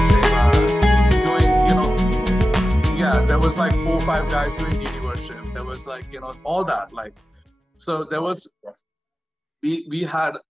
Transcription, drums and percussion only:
0.10 kick, shaker
0.24 clap, shaker
0.39 shaker
0.53 kick, shaker
0.68 shaker
0.82 shaker
0.97 shaker
1.11 kick, shaker
1.26 shaker
1.40 kick, shaker
1.69 shaker
1.83 shaker
1.98 shaker
2.12 shaker
2.26 shaker
2.41 kick, shaker
2.55 kick, clap, shaker
2.70 shaker
2.84 kick, shaker
3.14 shaker
3.28 shaker
3.42 shaker
3.57 shaker
3.71 kick, shaker
4.00 shaker
4.15 shaker
4.30 shaker
4.44 shaker
4.59 shaker
4.72 kick, shaker
4.87 clap, shaker
5.02 shaker
5.15 kick, shaker
5.31 shaker
5.45 shaker
5.59 shaker
5.73 kick, shaker
5.88 shaker
6.02 kick, shaker
6.32 shaker
6.46 shaker
6.61 shaker
6.75 shaker
6.89 shaker
7.03 kick, shaker
7.17 kick, clap, shaker
7.32 shaker
7.46 kick, shaker
7.61 shaker
7.75 shaker
7.89 shaker
8.04 shaker
8.18 shaker
8.21 shaker
8.24 shaker
8.26 shaker
8.28 shaker
8.30 shaker

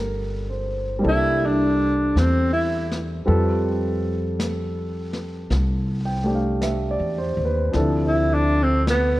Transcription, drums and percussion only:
1.05 brush sweep
2.17 brush sweep, snare, hi-hat pedal
2.91 snare
3.27 brush sweep
4.40 brush sweep, snare, hi-hat pedal
5.13 snare
5.51 brush sweep, snare
6.62 brush sweep, snare, hi-hat pedal
7.74 brush sweep, snare
8.87 brush sweep, snare, hi-hat pedal

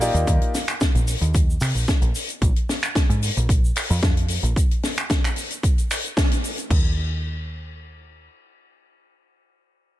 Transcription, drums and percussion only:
0.01 open hi-hat, cabasa, shaker
0.15 closed hi-hat, cabasa, shaker
0.27 kick, closed hi-hat, cabasa, shaker
0.42 closed hi-hat
0.54 snare, open hi-hat, cabasa, shaker
0.68 finger snap, closed hi-hat, cabasa, shaker
0.80 kick, snare, closed hi-hat, cabasa, shaker
0.95 closed hi-hat, shaker
1.08 open hi-hat, cabasa, shaker
1.22 closed hi-hat, cabasa, shaker
1.34 kick, closed hi-hat, cabasa, shaker
1.50 shaker
1.61 finger snap, open hi-hat, cabasa, shaker
1.75 cabasa, shaker
1.87 kick, snare, closed hi-hat, cabasa, shaker
2.02 closed hi-hat, cabasa
2.15 open hi-hat, cabasa, shaker
2.28 closed hi-hat, cabasa, shaker
2.42 kick, closed hi-hat, shaker
2.56 closed hi-hat
2.69 snare, open hi-hat, shaker
2.83 finger snap, closed hi-hat, shaker
2.95 kick, snare, closed hi-hat, shaker
3.10 closed hi-hat, shaker
3.23 open hi-hat, shaker
3.37 closed hi-hat, shaker
3.49 kick, closed hi-hat, shaker
3.65 shaker
3.76 finger snap, open hi-hat, shaker
3.91 shaker
4.02 kick, snare, closed hi-hat, shaker
4.17 closed hi-hat
4.28 open hi-hat, shaker
4.44 closed hi-hat, shaker
4.56 kick, closed hi-hat, shaker
4.71 closed hi-hat
4.83 snare, open hi-hat, shaker
4.97 finger snap, closed hi-hat, shaker
5.10 kick, snare, closed hi-hat, shaker
5.24 finger snap, closed hi-hat, shaker
5.36 open hi-hat, shaker
5.50 closed hi-hat, shaker
5.63 kick, closed hi-hat, shaker
5.78 closed hi-hat, shaker
5.90 finger snap, open hi-hat, shaker
6.04 closed hi-hat, shaker
6.17 kick, snare, closed hi-hat, shaker
6.31 closed hi-hat, shaker
6.44 open hi-hat, shaker
6.58 closed hi-hat, shaker
6.70 kick, crash

